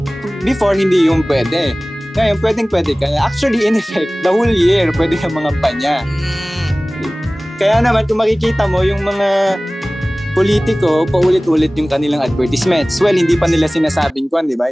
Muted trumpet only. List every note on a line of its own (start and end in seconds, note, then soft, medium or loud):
0.08 0.29 C#4 medium
0.28 0.43 F4 medium
0.42 0.76 F#4 medium
0.78 0.99 G#4 medium
0.97 1.13 A4 medium
1.12 2.86 G#4 medium
3.23 3.40 B4 medium
3.43 3.55 C#5 medium
3.57 3.88 D#5 loud
3.92 4.63 C#5 loud
4.62 5.30 B4 loud
5.32 5.50 A#4 medium
5.52 5.64 G#4 medium
5.66 5.88 F#4 medium
5.87 6.20 F4 medium
6.22 6.53 F#4 medium
6.56 6.88 F#4 medium
6.91 7.07 F4 medium
7.05 7.25 D#4 medium
7.25 7.97 F4 medium
8.45 8.77 A#4 medium
8.80 8.98 C#5 medium
9.00 9.16 B4 medium
9.15 9.51 A#4 medium
9.50 9.71 B4 medium
9.70 11.43 C#5 loud
12.65 12.96 A#4 medium
12.99 13.21 C#5 loud
13.19 13.35 C5 loud
13.34 13.68 G#4 medium
13.69 13.91 A#4 medium
13.89 14.10 G#4 medium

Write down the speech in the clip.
Before, hindi yung pwede. Ngayon, pwedeng pwede ka. Actually, in effect, the whole year, pwede ka mangampanya. Mm. Kaya naman kung makikita mo yung mga politiko, paulit-ulit yung kanilang advertisements. Well, hindi pa nila sinasabing kung, di ba?